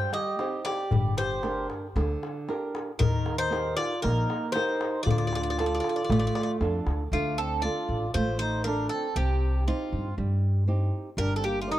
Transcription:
Already playing: nylon-string guitar G3, accordion C5, bouzouki G5
0.13 accordion G4, bouzouki D#5, darbuka tek
0.39 nylon-string guitar C4 D#4 G4, darbuka tek
0.65 accordion G4, bouzouki D5, darbuka tek
0.91 upright bass G1, nylon-string guitar G3, darbuka dum
1.17 accordion G4, bouzouki C5, darbuka tek
1.43 nylon-string guitar D4 G4 A#4, darbuka tek
1.56 darbuka tek
1.70 darbuka tek
1.96 upright bass D2, nylon-string guitar D3, darbuka tek
2.23 darbuka tek
2.48 nylon-string guitar D4 G4 A#4, darbuka tek
2.75 darbuka tek
2.99 upright bass D#2, nylon-string guitar D#3, accordion D#4, bouzouki A#4, darbuka dum
3.26 darbuka tek
3.38 accordion D#4, bouzouki C5
3.50 nylon-string guitar D#4 G4 A#4, darbuka tek
3.65 darbuka tek
3.77 accordion F4, bouzouki D5, darbuka tek
4.02 upright bass A#1, nylon-string guitar A#3, accordion D#4, bouzouki A#4, darbuka tek
4.30 darbuka tek
4.52 accordion D#4, nylon-string guitar D#4, bouzouki C5, darbuka tek
4.56 nylon-string guitar G4 A#4
4.81 darbuka tek
5.03 upright bass D2, accordion F4, bouzouki D5, darbuka dum
5.07 nylon-string guitar D3, bouzouki D5
5.18 bouzouki D5, darbuka tek
5.27 bouzouki D5
5.33 bouzouki D5, darbuka tek
5.43 bouzouki D5, darbuka tek
5.50 bouzouki D5
5.58 nylon-string guitar D4 F4 A4, bouzouki D5, darbuka tek
5.66 bouzouki D5
5.75 bouzouki D5
5.80 bouzouki D5
5.84 darbuka tek
5.89 bouzouki D5
5.96 bouzouki D5, darbuka tek
6.04 bouzouki D5
6.10 upright bass A1, nylon-string guitar A3, bouzouki D5, darbuka tek, darbuka dum
6.19 bouzouki D5, darbuka tek
6.27 bouzouki D5
6.35 bouzouki D5, darbuka tek
6.43 bouzouki D5
6.61 upright bass F2, nylon-string guitar D4 F4 A4, darbuka tek
6.74 darbuka tek
6.86 upright bass D2, darbuka tek
7.12 upright bass D2, nylon-string guitar D3, accordion A3, bouzouki F4
7.38 accordion C4, bouzouki A4
7.62 nylon-string guitar D4 F4 A4, accordion F4, bouzouki D5
7.89 upright bass A1
8.14 upright bass A1, nylon-string guitar A3, accordion F4, bouzouki C5
8.39 accordion D#4, bouzouki C5
8.64 nylon-string guitar D4 F4 A4, accordion D4, bouzouki A#4
8.89 accordion C4, bouzouki A4
9.16 upright bass C2, nylon-string guitar C3, accordion C4, bouzouki G4
9.67 nylon-string guitar C4 D#4 G4, accordion C4, bouzouki F4
9.93 upright bass G2
10.18 upright bass G2, nylon-string guitar G3
10.68 nylon-string guitar C4 D#4 G4
11.17 upright bass G1, nylon-string guitar G3, accordion D4, bouzouki A#4
11.36 accordion C4, bouzouki A4
11.44 accordion A#3, bouzouki G4
11.60 accordion A3, bouzouki F4
11.68 accordion G3, bouzouki D#4, nylon-string guitar G4 A#4 D5

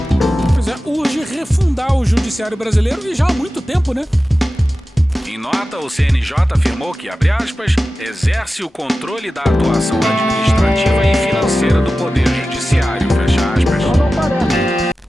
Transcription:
Already playing: string section C3 A#3 E4, grand piano E3 A#3 C4 G4
0.11 slap bass C2, kick, closed hi-hat
0.20 slap bass B1, grand piano E3 A#3 C4 A4, open hi-hat, tambourine
0.39 slap bass A#1, closed hi-hat
0.49 kick, closed hi-hat
0.67 snare, closed hi-hat
0.77 closed hi-hat
0.95 closed hi-hat
1.05 snare, closed hi-hat
1.23 closed hi-hat
1.33 closed hi-hat
1.50 kick, closed hi-hat
1.61 kick, closed hi-hat
1.79 closed hi-hat
1.89 kick, closed hi-hat
2.07 kick, closed hi-hat
2.17 snare, closed hi-hat
2.35 closed hi-hat
2.45 closed hi-hat
2.63 closed hi-hat
2.73 kick, closed hi-hat
2.91 snare, closed hi-hat
3.01 closed hi-hat
3.19 kick, closed hi-hat
3.29 snare, closed hi-hat
3.47 closed hi-hat
3.57 closed hi-hat
3.75 kick, closed hi-hat
3.85 closed hi-hat
4.03 closed hi-hat
4.13 kick, closed hi-hat
4.31 kick, closed hi-hat
4.41 snare, closed hi-hat
4.59 kick, closed hi-hat
4.69 closed hi-hat
4.87 closed hi-hat
4.97 kick, closed hi-hat
5.15 snare, closed hi-hat
5.25 closed hi-hat
5.43 closed hi-hat
5.53 snare, closed hi-hat
5.71 closed hi-hat
5.82 closed hi-hat
5.99 kick, closed hi-hat
6.09 kick, closed hi-hat
6.27 closed hi-hat
6.37 kick, closed hi-hat
6.55 kick, closed hi-hat
6.66 snare, closed hi-hat
6.84 closed hi-hat
6.94 closed hi-hat
7.11 closed hi-hat
7.22 kick, closed hi-hat
7.40 snare, closed hi-hat
7.50 closed hi-hat
7.68 kick, closed hi-hat
7.78 snare, closed hi-hat
7.96 closed hi-hat
8.06 closed hi-hat
8.23 kick, closed hi-hat
8.34 closed hi-hat
8.51 closed hi-hat
8.62 closed hi-hat
8.80 closed hi-hat
8.90 snare, closed hi-hat
9.08 closed hi-hat
9.18 closed hi-hat
9.36 closed hi-hat
9.45 slap bass A1, string section C3 A3 G4, grand piano E3 G3 A3 A#3 G4, kick, closed hi-hat
9.53 grand piano C4
9.64 snare, closed hi-hat
9.74 closed hi-hat, tambourine
9.92 slap bass E2, closed hi-hat
10.02 slap bass A2, tenor saxophone A3, snare, closed hi-hat, tambourine
10.20 closed hi-hat
10.30 muted slap bass stroke, open hi-hat, tambourine
10.47 slap bass A2, kick, closed hi-hat
10.58 slap bass A1, tenor saxophone G3, kick, closed hi-hat, tambourine
10.76 closed hi-hat
10.86 slap bass A2, grand piano E3 G3 A3 C4 G4, kick, closed hi-hat, tambourine
11.04 kick, closed hi-hat
11.14 snare, closed hi-hat, tambourine
11.32 slap bass A2, closed hi-hat
11.42 slap bass C2, grand piano E3 G3 A#3 C4 G4, tenor saxophone F3, string section A#3 F4, open hi-hat, tambourine
11.48 grand piano F3
11.60 tenor saxophone D3, closed hi-hat
11.70 kick, closed hi-hat
11.88 snare, closed hi-hat
11.98 closed hi-hat, tambourine
12.16 slap bass G2, kick, closed hi-hat
12.26 slap bass C3, snare, closed hi-hat, tambourine
12.44 closed hi-hat
12.54 muted slap bass stroke, open hi-hat, tambourine
12.72 slap bass C3, kick, closed hi-hat
12.82 muted slap bass stroke, closed hi-hat, tambourine
13.00 slap bass C2, closed hi-hat
13.10 grand piano F3 G3 A#3 C4 G4, kick, closed hi-hat, tambourine
13.28 slap bass C2, kick, closed hi-hat
13.38 snare, closed hi-hat, tambourine
13.56 slap bass F2, kick, closed hi-hat
13.66 slap bass G1, string section F3 G4, grand piano F3 G3 A#3 D4 G4, open hi-hat, tambourine
13.84 slap bass G#1, closed hi-hat
13.94 slap bass G1, kick, closed hi-hat
14.12 snare, closed hi-hat
14.22 closed hi-hat, tambourine
14.40 slap bass D2, closed hi-hat
14.50 slap bass G2, tenor saxophone F3, snare, closed hi-hat, tambourine
14.68 closed hi-hat
14.78 muted slap bass stroke, open hi-hat, tambourine

